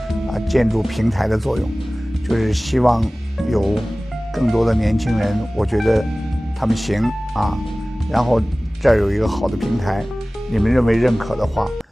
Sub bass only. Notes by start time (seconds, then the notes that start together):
0.10 F#1
0.83 C#2
1.57 B1
2.29 C2
3.03 C#2
3.76 G#1
4.49 A#1
5.22 B1
5.96 C2
6.69 G1
7.43 F1
8.00 A1
8.15 A1
8.88 A#1
9.62 F1
10.34 D#1
11.08 E1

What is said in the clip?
啊，建筑平台的作用，就是希望有更多的年轻人，我觉得他们行啊。然后这儿有一个好的平台，你们认为认可的话，